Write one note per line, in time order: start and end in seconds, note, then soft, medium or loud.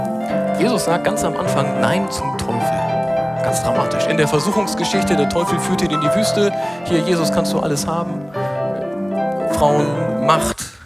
0.00 0.18 F3 soft
0.00 0.19 A3 soft
0.00 0.19 C4 soft
0.00 0.19 E5 medium
0.00 0.21 G5 medium
0.20 0.31 D5 medium
0.20 0.31 F5 medium
0.29 0.55 G1 medium
0.29 0.55 G2 medium
0.29 0.48 C5 medium
0.29 0.49 E5 medium
0.47 0.58 D5 medium
0.47 0.58 F5 medium
0.58 0.75 D3 soft
0.58 0.75 G#3 soft
0.58 0.75 B3 soft
0.58 0.76 C5 medium
0.58 0.77 E5 medium
0.75 0.87 B4 medium
0.75 0.86 D5 medium
0.86 1.12 D2 medium
0.86 1.12 D3 medium
0.86 1.05 D5 medium
0.86 1.06 F5 medium
1.06 1.17 B4 medium
1.06 1.16 D5 medium
1.16 1.33 D3 soft
1.16 1.32 G#3 soft
1.16 1.32 B3 soft
1.16 1.32 D5 medium
1.16 1.35 F5 medium
1.34 1.45 B4 medium
1.34 1.45 D5 medium
1.45 1.69 C2 medium
1.45 1.69 C3 medium
1.45 1.63 C5 medium
1.45 1.64 E5 medium
1.64 1.74 D5 medium
1.64 1.74 F5 medium
1.75 1.98 G1 medium
1.75 1.98 G2 medium
1.75 1.92 C5 medium
1.75 1.93 E5 medium
1.93 2.03 F5 medium
1.93 2.03 A5 medium
2.03 2.19 E3 soft
2.03 2.19 G3 soft
2.03 2.20 C4 soft
2.03 2.20 G5 medium
2.03 2.22 C6 medium
2.21 2.48 G5 medium
2.21 2.50 B5 medium
2.33 2.56 C2 medium
2.33 2.55 C3 medium
2.50 2.61 F5 medium
2.50 2.61 A5 loud
2.60 2.85 E1 medium
2.60 2.86 E2 medium
2.60 2.79 E5 medium
2.60 2.79 G5 loud
2.78 2.89 F5 medium
2.78 2.89 A5 loud
2.89 3.05 E3 soft
2.89 3.06 G3 medium
2.89 3.05 C4 soft
2.89 3.06 E5 medium
2.89 3.07 G5 loud
3.08 3.19 C5 medium
3.08 3.16 E5 loud
3.17 3.42 E1 medium
3.17 3.42 E2 medium
3.17 3.35 E5 medium
3.17 3.36 G5 loud
3.36 3.47 C5 medium
3.36 3.47 E5 medium
3.47 3.71 E1 medium
3.47 3.71 E2 medium
3.47 3.63 E5 medium
3.47 3.65 G5 loud
3.64 3.75 C5 medium
3.64 3.75 E5 loud
3.75 3.99 F1 medium
3.75 4.00 F2 loud
3.75 3.93 A4 medium
3.75 3.94 D5 loud
3.94 4.04 C5 medium
3.94 4.04 E5 loud
4.05 4.21 A3 medium
4.05 4.21 D4 medium
4.05 4.22 A4 medium
4.05 4.23 D5 medium
4.23 4.33 F5 medium
4.23 4.33 A5 loud
4.35 4.59 F#1 medium
4.35 4.59 F#2 medium
4.35 4.52 A5 medium
4.35 4.52 C6 loud
4.52 4.79 G5 medium
4.52 4.80 B5 loud
4.64 4.79 A3 soft
4.64 4.80 C4 medium
4.64 4.79 D#4 medium
4.81 4.91 F#5 medium
4.81 4.91 A5 loud
4.92 5.16 G1 medium
4.92 5.16 G2 medium
4.92 5.09 D5 medium
4.92 5.10 F5 loud
5.09 5.19 E5 medium
5.09 5.19 G5 loud
5.21 5.37 G3 medium
5.21 5.37 B3 soft
5.21 5.37 D4 medium
5.21 5.38 D5 medium
5.21 5.38 F5 loud
5.38 5.47 G5 medium
5.38 5.48 B5 loud
5.47 5.72 C2 medium
5.47 5.72 C3 medium
5.47 5.65 G5 medium
5.47 5.66 D6 loud
5.65 5.93 G5 medium
5.65 5.93 C6 medium
5.75 5.91 G3 medium
5.75 5.92 C4 soft
5.75 5.92 E4 soft
5.93 6.04 C6 medium
5.93 6.04 E6 loud
6.04 6.29 E1 medium
6.04 6.30 E2 medium
6.04 6.23 C5 medium
6.04 6.23 E5 loud
6.23 6.33 D5 medium
6.23 6.33 F5 medium
6.33 6.49 G3 medium
6.33 6.49 C4 medium
6.33 6.50 E4 medium
6.33 6.51 C5 medium
6.33 6.50 E5 medium
6.50 6.61 E5 medium
6.50 6.62 G5 loud
6.62 6.86 F1 medium
6.62 6.87 F2 medium
6.62 6.78 F5 medium
6.62 6.80 A5 loud
6.80 6.91 D5 medium
6.80 6.91 F5 medium
6.89 7.06 F3 soft
6.89 7.07 A3 soft
6.89 7.07 D4 soft
6.89 7.08 A4 medium
6.89 7.08 C5 medium
7.07 7.19 B4 soft
7.07 7.19 D5 medium
7.18 7.43 G1 medium
7.18 7.43 G2 medium
7.18 8.20 C5 medium
7.18 8.23 E5 medium
7.47 7.63 E3 soft
7.47 7.64 G3 soft
7.47 7.64 C4 soft
7.75 8.00 G1 medium
7.75 8.00 G2 medium
8.06 8.22 D3 soft
8.06 8.22 G3 soft
8.06 8.23 B3 soft
8.34 8.60 C3 medium
8.34 8.53 G4 medium
8.34 8.53 D5 medium
8.55 8.81 G4 soft
8.55 8.82 E5 medium
8.63 8.79 E3 soft
8.63 8.79 G3 soft
8.63 8.79 C4 soft
8.82 9.09 F4 medium
8.82 9.10 D5 medium
8.93 9.17 G2 soft
9.11 9.21 G4 soft
9.11 9.21 E5 medium
9.17 9.35 E3 soft
9.17 9.36 G3 soft
9.17 9.35 C4 soft
9.17 9.37 C5 medium
9.17 9.37 G5 medium
9.40 9.67 A4 medium
9.40 9.68 E5 medium
9.50 9.73 A1 medium
9.50 9.73 A2 medium
9.68 9.78 F4 medium
9.68 9.78 D5 medium
9.78 10.01 E1 medium
9.78 10.01 E2 medium
9.78 9.95 D4 medium
9.78 9.97 B4 medium
9.95 10.23 E4 medium
9.95 10.24 C5 medium
10.06 10.22 E3 soft
10.06 10.22 A3 soft
10.06 10.22 C4 soft
10.23 10.34 G4 medium
10.23 10.34 E5 medium
10.34 10.52 A1 medium
10.34 10.52 A2 medium
10.34 10.52 F4 medium
10.34 10.52 D5 medium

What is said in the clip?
Jesus sagt ganz am Anfang Nein zum Teufel. Ganz dramatisch. In der Versuchungsgeschichte, der Teufel führt ihn in die Wüste. Hier, Jesus, kannst du alles haben. Frauen, Macht,